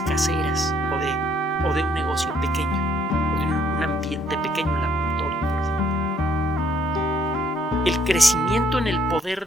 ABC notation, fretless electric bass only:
X:1
M:4/4
L:1/8
Q:1/4=78
K:Fdor
V:1 name="Fretless electric bass" clef=bass
E,,4 E,,2 E,,2 | E,,4 E,,2 E,,2 | E,,4 =B,,,2 B,,,2 |]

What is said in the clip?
caseras o de, o de un negocio pequeño o de un, ambiente pequeño, un laboratorio, por ejemplo. El crecimiento en el poder